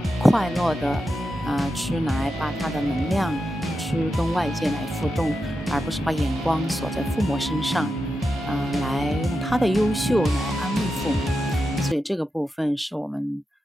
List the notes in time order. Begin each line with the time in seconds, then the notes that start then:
Already playing: B3 D#4 F#4 C#5
0.03 B1 B2 F#3 B3 D#4 F#4 D#5, kick, open hi-hat
0.28 B1 F#3 B3
0.54 B1 B2 F#3 B3, snare, open hi-hat
0.80 B1 F#3 B3 F#5
0.94 kick
1.07 B1 B5, kick, open hi-hat
1.31 G#1
1.57 F#1 B2 F#3 B3, snare, open hi-hat
1.83 G#1 F#3 B3
2.08 A1 A2 E3 A3 C#4 E4 A4 E5, kick, open hi-hat
2.34 A1 E3 A3
2.60 A1 A2 E3 A3, snare, open hi-hat
2.85 A1 E3 A3 F#5
2.99 kick
3.11 A1 G#5, kick, open hi-hat
3.36 A1
3.62 E2 A2 E3 A3 F#5, snare, open hi-hat
3.87 F#1 E3 A3
4.12 A1 A2 E3 A3 C#4 E4 B5, kick, open hi-hat
4.38 A1 E3 A3 G#5
4.63 A1 A2 E3 A3, snare, open hi-hat
4.89 A1 E3 A3 F#5
5.03 kick
5.16 A1 E5, kick, open hi-hat
5.42 F#1 D#5
5.66 E1 A2 E3 A3, snare, open hi-hat
5.92 F#1 E3 A3
6.17 C#2 C#3 F3 G#3 C#4 F4 G#4 F5, kick, open hi-hat
6.43 C#2 G#3 C#4
6.68 C#2 C#3 G#3 C#4 G#5, snare, open hi-hat
6.94 C#2 G#3 C#4
7.07 kick
7.20 C#2 A#5, kick, open hi-hat
7.45 C#2 B5
7.70 G#2 C#3 G#3 C#4, snare, open hi-hat
7.96 B1 G#3 C#4
8.21 C#2 C#3 F3 G#3 C#4 F4 F5, kick, open hi-hat
8.47 C#2 G#3 C#4
8.72 C#2 C#3 G#3 C#4, snare, open hi-hat
8.98 C#2 G#3 C#4 F#5
9.11 kick
9.24 C#2 F5, kick, open hi-hat
9.49 B1
9.73 G#1 C#3 G#3 C#4 G#5, snare, open hi-hat
9.99 B1 G#3 C#4
10.24 C#2 C#3 F3 G#3 C#4 F4 G#4 B4 F5 C#6, kick, crash
10.51 B5, snare, crash
10.75 B1 A#5, snare, tambourine, crash
10.99 C#2 C#3 F3 G#3 C#4 F4 B4, crash
11.14 kick
11.25 C#2 C#3 G#3 C#4 G#5, kick, crash
11.52 C#2 F#5, kick, crash
11.76 C#2 C#3 G#3 C#4 G#5, snare, tambourine, crash